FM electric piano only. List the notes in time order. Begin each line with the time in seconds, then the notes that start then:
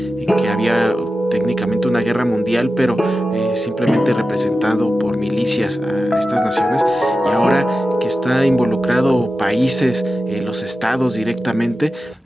Already playing: C#3 G#3 D#4 E4 F#4 B4
0.28 F#3 E4 G#4 A4 B4
2.98 F#3 E4 G#4 A4 C#5
3.86 C#3 G#3 D#4 E4 F#4 A#4
3.97 B4
6.12 E5
6.36 F#5
6.57 E4 A#4 G#5
6.81 F#4 B4
7.02 G#4 C#5 A#5
7.26 A#4 D#5
7.43 F#3 E4 G#4
7.48 A4 B4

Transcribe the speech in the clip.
en que había técnicamente una guerra mundial pero eh, simplemente representado por milicias a estas naciones y ahora que está involucrado países eh, los estados directamente